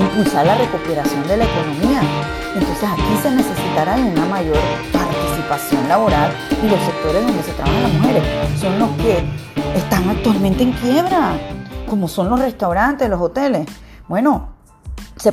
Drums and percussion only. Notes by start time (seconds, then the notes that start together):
0.06 ride, tambourine
0.19 tambourine
0.26 snare, ride, tambourine
0.38 tambourine
0.45 ride, tambourine
0.59 tambourine
0.64 ride
0.69 tambourine
0.78 tambourine
0.84 ride, tambourine
1.05 snare, ride, tambourine
1.24 ride, tambourine
1.35 tambourine
1.43 kick, crash
1.63 ride, tambourine
1.73 tambourine
1.82 snare, ride, tambourine
1.94 tambourine
2.02 ride, tambourine
2.13 tambourine
2.22 ride
2.34 tambourine
2.41 ride, tambourine
2.61 snare, ride, tambourine
2.80 ride, tambourine
2.91 tambourine
2.99 kick, ride
3.18 ride, tambourine
3.29 tambourine
3.39 snare, ride, tambourine
3.49 tambourine
3.57 ride, tambourine
3.68 tambourine
3.78 ride
3.89 tambourine
3.97 ride, tambourine
4.16 snare, ride, tambourine
4.35 ride, tambourine
4.46 tambourine
4.55 kick, crash
4.75 ride, tambourine
4.83 tambourine
4.92 snare, ride, tambourine
5.02 tambourine
5.13 ride, tambourine
5.33 ride
5.53 ride, tambourine
5.70 snare, ride, tambourine
5.90 ride, tambourine
6.01 tambourine
6.10 kick, ride, tambourine
6.21 tambourine
6.31 ride
6.40 tambourine
6.50 snare, ride, tambourine
6.59 tambourine
6.69 ride, tambourine
6.79 tambourine
6.89 ride
6.99 tambourine
7.09 ride, tambourine
7.19 tambourine
7.27 snare, ride, tambourine
7.37 tambourine
7.47 ride, tambourine
7.66 kick, crash
7.85 tambourine
8.03 snare, tambourine, crash
8.23 kick, tambourine
8.42 kick, tambourine, crash
8.63 tambourine
8.80 snare, tambourine, crash
8.99 kick, tambourine
9.19 kick, crash
9.38 tambourine
9.57 snare, tambourine, crash
9.76 tambourine
9.95 kick, tambourine, crash
10.15 kick, tambourine
10.32 snare, tambourine, crash
10.52 kick, tambourine
10.73 kick, crash
10.91 tambourine
11.11 snare, tambourine, crash
11.30 kick, tambourine
11.50 kick, tambourine, crash
11.69 tambourine
11.88 snare, tambourine, crash
12.06 kick, tambourine
12.26 kick, tambourine, crash
12.46 tambourine
12.65 snare, tambourine, crash
12.84 kick, tambourine
13.04 tambourine, crash
13.26 tambourine
13.42 snare, tambourine
13.61 snare, tambourine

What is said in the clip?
impulsar la recuperación de la economía. Entonces aquí se necesitará una mayor participación laboral y los sectores donde se trabajan las mujeres son los que están actualmente en quiebra, como son los restaurantes, los hoteles. Bueno, se